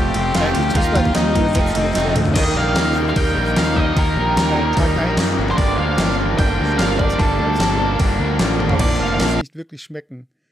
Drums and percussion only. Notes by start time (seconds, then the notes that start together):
0.14 ride
0.35 snare, ride
0.55 ride
0.75 kick, ride
0.95 kick, ride
1.05 kick
1.15 snare, ride
1.35 kick, ride
1.55 kick, ride
1.75 ride
1.95 snare, ride
2.16 mid tom, ride
2.25 floor tom
2.35 kick, open hi-hat, crash
2.76 snare, open hi-hat
3.16 kick, open hi-hat
3.56 snare, open hi-hat
3.77 kick, snare
3.97 kick, open hi-hat
4.37 snare, open hi-hat
4.77 kick, open hi-hat
5.17 snare, open hi-hat
5.39 snare
5.48 snare
5.58 kick, open hi-hat
5.98 snare, open hi-hat
6.39 kick, open hi-hat
6.79 snare, open hi-hat
6.99 kick
7.10 snare
7.19 kick, open hi-hat
7.60 snare, open hi-hat
7.99 kick, open hi-hat
8.39 snare, open hi-hat
8.60 high tom
8.70 floor tom
8.79 kick, crash
9.20 snare, open hi-hat